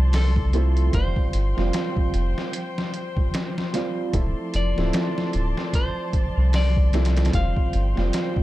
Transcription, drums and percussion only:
0.13 snare loud
0.13 open hi-hat medium
0.36 kick medium
0.53 closed hi-hat medium
0.77 closed hi-hat soft
0.93 kick loud
0.93 closed hi-hat medium
1.16 kick loud
1.33 closed hi-hat medium
1.58 snare soft
1.73 snare loud
1.73 closed hi-hat medium
1.97 kick loud
2.14 closed hi-hat medium
2.38 snare medium
2.53 closed hi-hat medium
2.78 snare medium
2.94 closed hi-hat medium
3.17 kick medium
3.34 snare loud
3.34 closed hi-hat medium
3.58 snare medium
3.74 snare soft
3.74 closed hi-hat medium
4.13 kick loud
4.13 closed hi-hat medium
4.54 closed hi-hat medium
4.78 snare soft
4.93 snare loud
4.93 closed hi-hat medium
5.18 snare soft
5.33 closed hi-hat medium
5.57 snare medium
5.73 kick loud
5.73 closed hi-hat medium
6.13 kick loud
6.13 closed hi-hat medium
6.53 snare loud
6.53 open hi-hat medium
6.76 kick loud
6.93 snare medium
6.93 closed hi-hat medium
7.05 snare medium
7.05 closed hi-hat medium
7.17 snare medium
7.17 closed hi-hat medium
7.25 snare medium
7.25 closed hi-hat medium
7.33 kick loud
7.33 closed hi-hat medium
7.57 kick loud
7.73 closed hi-hat medium
7.97 snare soft
8.13 snare loud
8.13 closed hi-hat medium
8.36 kick medium

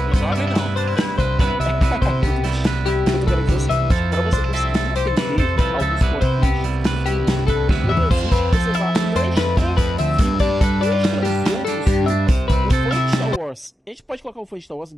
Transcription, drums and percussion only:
0.14 kick loud
0.14 closed hi-hat medium
0.35 closed hi-hat medium
0.55 snare loud
0.55 closed hi-hat medium
0.77 closed hi-hat medium
0.98 snare loud
0.98 closed hi-hat medium
1.19 kick medium
1.19 closed hi-hat medium
1.39 kick loud
1.39 closed hi-hat medium
1.61 closed hi-hat medium
1.81 kick loud
1.81 closed hi-hat medium
2.02 kick medium
2.02 closed hi-hat medium
2.23 kick loud
2.23 closed hi-hat medium
2.44 snare soft
2.44 closed hi-hat medium
2.64 snare loud
2.64 closed hi-hat medium
2.86 snare soft
2.86 closed hi-hat medium
3.06 snare medium
3.06 closed hi-hat medium
3.28 kick medium
3.28 closed hi-hat medium
3.49 kick loud
3.49 closed hi-hat medium
3.71 closed hi-hat medium
3.90 kick loud
3.90 closed hi-hat medium
4.12 closed hi-hat medium
4.32 kick loud
4.32 closed hi-hat medium
4.53 closed hi-hat medium
4.74 snare loud
4.74 closed hi-hat medium
4.96 closed hi-hat medium
5.16 snare loud
5.16 closed hi-hat medium
5.38 kick medium
5.38 closed hi-hat medium
5.59 kick loud
5.59 closed hi-hat medium
5.80 closed hi-hat medium
6.01 kick loud
6.01 closed hi-hat medium
6.21 kick medium
6.21 closed hi-hat medium
6.43 kick loud
6.43 closed hi-hat medium
6.64 closed hi-hat medium
6.84 snare loud
6.84 closed hi-hat medium
7.06 closed hi-hat medium
7.27 snare loud
7.27 closed hi-hat medium
7.48 kick medium
7.48 closed hi-hat medium
7.69 kick medium
7.69 snare medium
7.84 mid tom medium
7.97 floor tom medium
8.11 kick loud
8.11 crash loud
8.32 kick medium
8.32 closed hi-hat medium
8.53 kick loud
8.53 closed hi-hat loud
8.74 closed hi-hat medium
8.95 snare loud
8.95 closed hi-hat medium
9.16 closed hi-hat medium
9.36 snare loud
9.36 closed hi-hat medium
9.57 kick medium
9.57 snare soft
9.57 closed hi-hat medium
9.78 kick loud
9.78 closed hi-hat loud
9.98 closed hi-hat medium
10.18 kick loud
10.18 closed hi-hat loud
10.39 kick medium
10.39 closed hi-hat medium
10.61 kick loud
10.61 closed hi-hat loud
10.83 closed hi-hat medium
11.04 snare loud
11.04 closed hi-hat medium
11.25 snare soft
11.25 closed hi-hat medium
11.45 snare loud
11.45 closed hi-hat medium
11.67 snare soft
11.67 closed hi-hat medium
11.87 kick loud
11.87 closed hi-hat medium
12.08 closed hi-hat medium
12.28 kick loud
12.28 closed hi-hat medium
12.50 kick medium
12.50 closed hi-hat medium
12.70 kick loud
12.70 closed hi-hat medium
12.92 snare soft
12.92 closed hi-hat medium
13.12 snare loud
13.12 closed hi-hat medium

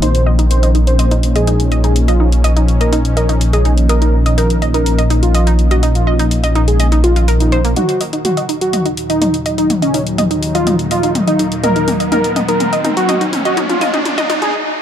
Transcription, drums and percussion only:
0.02 closed hi-hat medium
0.15 closed hi-hat soft
0.39 closed hi-hat soft
0.51 closed hi-hat medium
0.63 closed hi-hat soft
0.75 closed hi-hat soft
0.87 closed hi-hat soft
0.99 closed hi-hat medium
1.11 closed hi-hat soft
1.23 closed hi-hat soft
1.36 closed hi-hat soft
1.47 closed hi-hat medium
1.60 closed hi-hat soft
1.72 closed hi-hat soft
1.84 closed hi-hat soft
1.96 closed hi-hat medium
2.08 closed hi-hat soft
2.32 closed hi-hat soft
2.44 closed hi-hat medium
2.57 closed hi-hat soft
2.68 closed hi-hat soft
2.81 closed hi-hat soft
2.93 closed hi-hat medium
3.05 closed hi-hat soft
3.17 closed hi-hat soft
3.29 closed hi-hat soft
3.41 closed hi-hat medium
3.53 closed hi-hat soft
3.65 closed hi-hat soft
3.78 closed hi-hat soft
3.89 closed hi-hat medium
4.02 closed hi-hat soft
4.26 closed hi-hat soft
4.38 closed hi-hat medium
4.50 closed hi-hat soft
4.62 closed hi-hat soft
4.74 closed hi-hat soft
4.86 closed hi-hat medium
4.99 closed hi-hat soft
5.10 closed hi-hat soft
5.23 closed hi-hat soft
5.35 closed hi-hat medium
5.47 closed hi-hat soft
5.59 closed hi-hat soft
5.71 closed hi-hat soft
5.83 closed hi-hat medium
5.95 closed hi-hat soft
6.19 closed hi-hat soft
6.31 closed hi-hat medium
6.44 closed hi-hat soft
6.55 closed hi-hat soft
6.68 closed hi-hat soft
6.80 closed hi-hat medium
6.92 closed hi-hat soft
7.04 closed hi-hat medium
7.16 closed hi-hat soft
7.28 closed hi-hat medium
7.40 closed hi-hat soft
7.52 closed hi-hat soft
7.65 closed hi-hat soft
7.76 closed hi-hat medium
7.76 mid tom soft
7.89 closed hi-hat soft
8.01 open hi-hat loud
8.13 closed hi-hat soft
8.25 closed hi-hat medium
8.25 mid tom soft
8.37 closed hi-hat soft
8.49 open hi-hat medium
8.61 closed hi-hat soft
8.73 closed hi-hat medium
8.73 mid tom soft
8.86 closed hi-hat soft
8.97 open hi-hat loud
9.10 closed hi-hat soft
9.22 closed hi-hat medium
9.22 mid tom medium
9.34 closed hi-hat soft
9.46 open hi-hat medium
9.58 closed hi-hat soft
9.70 closed hi-hat medium
9.70 mid tom medium
9.82 closed hi-hat soft
9.94 open hi-hat loud
10.07 closed hi-hat soft
10.18 closed hi-hat medium
10.18 mid tom medium
10.31 closed hi-hat soft
10.43 open hi-hat medium
10.55 closed hi-hat soft
10.67 closed hi-hat medium
10.67 mid tom medium
10.79 closed hi-hat soft
10.91 open hi-hat loud
11.03 closed hi-hat soft
11.15 closed hi-hat medium
11.15 mid tom medium
11.28 closed hi-hat soft
11.39 open hi-hat loud
11.52 closed hi-hat soft
11.64 closed hi-hat medium
11.64 mid tom medium
11.76 closed hi-hat soft
11.88 open hi-hat loud
11.88 mid tom medium
12.00 closed hi-hat soft
12.12 closed hi-hat medium
12.12 mid tom medium
12.24 closed hi-hat soft
12.36 open hi-hat loud
12.36 mid tom medium
12.49 closed hi-hat soft
12.60 closed hi-hat medium
12.60 mid tom medium
12.73 closed hi-hat soft
12.85 open hi-hat loud
12.85 mid tom medium
12.97 closed hi-hat soft
13.09 closed hi-hat medium
13.09 mid tom medium
13.21 closed hi-hat soft
13.33 open hi-hat loud
13.33 mid tom medium
13.45 closed hi-hat soft
13.57 closed hi-hat medium
13.57 mid tom medium
13.69 closed hi-hat soft
13.69 mid tom medium
13.81 open hi-hat loud
13.81 mid tom loud
13.94 closed hi-hat soft
13.94 mid tom medium
14.05 closed hi-hat medium
14.05 mid tom medium
14.18 closed hi-hat soft
14.18 mid tom medium
14.30 open hi-hat loud
14.30 mid tom loud
14.42 closed hi-hat soft
14.42 mid tom medium

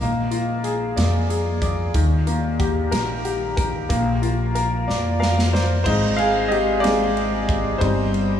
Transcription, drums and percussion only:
0.32 closed hi-hat soft
0.64 closed hi-hat soft
0.97 snare loud
0.97 closed hi-hat medium
1.30 closed hi-hat soft
1.62 kick medium
1.62 closed hi-hat soft
1.94 kick medium
1.94 closed hi-hat medium
2.27 closed hi-hat soft
2.60 kick medium
2.60 closed hi-hat soft
2.92 snare loud
2.92 closed hi-hat medium
3.25 closed hi-hat soft
3.57 kick medium
3.57 closed hi-hat soft
3.90 kick medium
3.90 closed hi-hat medium
4.23 closed hi-hat soft
4.56 closed hi-hat soft
4.90 snare medium
5.22 snare medium
5.39 snare medium
5.55 snare medium
5.86 kick loud
5.86 crash medium
6.18 ride soft
6.52 ride soft
6.84 snare loud
6.84 ride medium
7.17 ride soft
7.49 kick medium
7.49 ride soft
7.81 kick loud
7.81 ride medium
8.14 ride soft

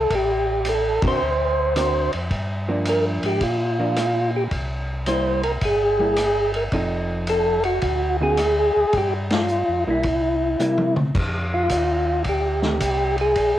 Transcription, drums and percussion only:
0.10 kick soft
0.10 ride medium
0.65 hi-hat pedal soft
0.65 ride medium
1.02 kick medium
1.02 ride medium
1.76 cross-stick medium
1.76 hi-hat pedal medium
1.76 ride medium
2.13 ride soft
2.31 kick soft
2.31 ride soft
2.85 hi-hat pedal soft
2.85 ride medium
3.23 ride soft
3.41 kick soft
3.41 ride medium
3.96 cross-stick medium
3.96 hi-hat pedal medium
3.96 ride medium
4.51 kick soft
4.51 ride soft
5.06 hi-hat pedal soft
5.06 ride medium
5.43 ride soft
5.61 kick soft
5.61 ride medium
6.16 cross-stick medium
6.16 hi-hat pedal soft
6.16 ride medium
6.54 ride soft
6.72 kick soft
6.72 ride soft
7.27 hi-hat pedal soft
7.27 ride medium
7.63 ride soft
7.81 kick soft
7.81 ride medium
8.37 cross-stick medium
8.37 hi-hat pedal medium
8.37 ride medium
8.93 kick soft
8.93 ride soft
9.30 snare medium
9.30 ride medium
9.48 hi-hat pedal soft
10.03 kick soft
10.03 ride soft
10.59 hi-hat pedal medium
10.78 high tom medium
10.96 mid tom medium
11.15 kick medium
11.15 crash medium
11.69 kick soft
11.69 hi-hat pedal soft
11.69 ride medium
12.24 kick soft
12.24 ride soft
12.62 snare soft
12.80 kick soft
12.80 hi-hat pedal medium
12.80 ride medium
13.18 ride soft
13.35 kick soft
13.35 ride medium

